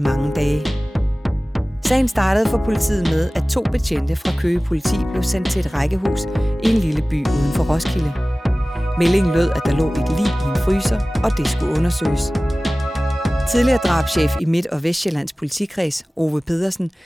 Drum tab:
CC |----------------|----------------|----------------|x---------------|
HH |----------------|----------------|----------------|----------------|
SD |----o-------o---|----o-------o---|----o-------o---|----o-------o---|
BD |o-----o-o-o-----|o-o-----o-------|o-------o-o-----|o-o-----o-------|

CC |----------------|----------------|
HH |xxxxxxxxxxxxxxxx|xxxxxxxxxxxxxxxx|
SD |----o-------o---|----o-------o---|
BD |o-----o-o-o-----|o-o-----o-------|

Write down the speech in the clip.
mange dage. Sagen startede for politiet med, at to betjente fra Køge politi blev sendt til et rækkehus i en lille by uden for Roskilde. Meldingen lød, at der lå et lig i en fryser, og det skulle undersøges. Tidligere drabschef i Midt- og Vestjyllands politikreds, Ove Pedersen,